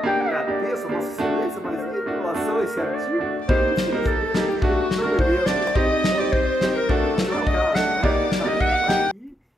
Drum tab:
SD |--------|--------|--------|--o---o-|
BD |--------|--------|--------|o---o---|

SD |--o---oo|--o---o-|--o---o-|--o---o-|
BD |o---o---|o---o---|o---o---|o---o---|